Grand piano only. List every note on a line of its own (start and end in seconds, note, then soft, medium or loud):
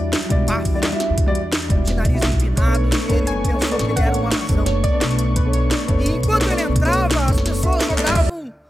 0.00 0.28 G3 medium
0.00 0.28 E4 medium
0.00 0.29 F#4 medium
0.00 0.29 D5 medium
0.29 0.72 G3 loud
0.29 0.72 E4 medium
0.29 0.73 F#4 medium
0.29 0.73 D5 loud
0.74 0.90 G3 medium
0.74 0.90 E4 medium
0.74 0.90 F#4 medium
0.74 0.90 D5 medium
0.91 1.24 G3 medium
0.91 1.25 E4 medium
0.91 1.25 F#4 medium
0.91 1.25 E5 loud
1.26 1.38 G3 loud
1.26 1.38 E4 medium
1.26 1.39 F#4 medium
1.26 1.39 D5 loud
1.69 2.11 G3 medium
1.69 2.12 E4 medium
1.69 2.12 F#4 medium
1.69 2.12 D5 medium
2.14 2.38 G3 medium
2.14 2.39 E4 medium
2.14 2.39 F#4 medium
2.14 2.39 E5 medium
2.65 3.07 B3 medium
2.65 3.07 D4 medium
2.65 3.08 A4 medium
2.65 3.08 C#5 medium
3.08 3.51 B3 loud
3.08 3.51 D4 medium
3.08 3.52 A4 medium
3.08 3.52 C#5 loud
3.53 3.69 B3 medium
3.53 3.69 D4 medium
3.53 3.69 A4 medium
3.53 3.69 C#5 medium
3.70 4.04 B3 medium
3.70 4.04 D4 medium
3.70 4.04 A4 medium
3.70 4.04 D5 medium
4.05 4.17 B3 medium
4.05 4.17 D4 medium
4.05 4.18 A4 medium
4.05 4.18 C#5 loud
4.48 4.91 B3 medium
4.48 4.91 D4 medium
4.48 4.91 A4 medium
4.48 4.92 C#5 medium
4.92 5.43 B3 medium
4.92 5.43 D4 medium
4.92 5.44 A4 medium
4.92 5.44 D5 medium
5.44 5.85 B3 medium
5.44 5.86 D4 medium
5.44 5.87 A4 medium
5.44 5.87 C#5 medium
5.87 6.30 B3 loud
5.87 6.30 D4 medium
5.87 6.31 A4 medium
5.87 6.31 C#5 loud
6.32 6.48 B3 medium
6.32 6.48 D4 medium
6.32 6.48 A4 medium
6.32 6.48 C#5 medium
6.49 6.83 B3 medium
6.49 6.83 D4 medium
6.49 6.83 A4 medium
6.49 6.83 D5 loud
6.85 6.96 B3 medium
6.85 6.97 D4 medium
6.85 6.97 A4 medium
6.85 6.97 C#5 loud
7.28 7.61 B3 medium
7.28 7.61 D4 medium
7.28 7.61 A4 medium
7.28 7.62 C#5 medium
7.62 7.87 B3 medium
7.62 7.87 D4 medium
7.62 7.88 A4 medium
7.62 7.88 E5 medium
7.89 7.96 B3 medium
7.89 7.96 D4 medium
7.89 7.96 A4 medium
7.89 7.97 C#5 medium
7.97 8.06 B3 medium
7.97 8.06 D4 medium
7.97 8.06 A4 medium
7.97 8.06 D5 medium
8.06 8.22 G3 medium
8.06 8.22 E4 medium
8.06 8.22 F#4 medium
8.06 8.23 D5 loud
8.23 8.30 G3 medium
8.23 8.30 E4 medium
8.23 8.30 F#4 medium
8.23 8.30 D5 medium